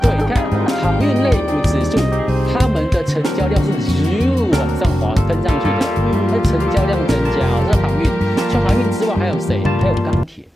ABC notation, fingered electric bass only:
X:1
M:4/4
L:1/16
Q:1/4=94
K:Gm
V:1 name="Fingered electric bass" clef=bass
_A,,,2 z _A,, z A,,, A,,2 E,,2 E,,2 C,,2 C,,2 | D,,2 z D, z D,, D,2 ^E,,2 E,,2 D,,2 ^E,,,2 | G,,,2 z G,, z G,,, G,,2 D,,2 D,,2 B,,,2 F,,,2 | G,,,2 z G,, z G,,, G,,2 z G,, z G,, G,, G,,, z F,,, |]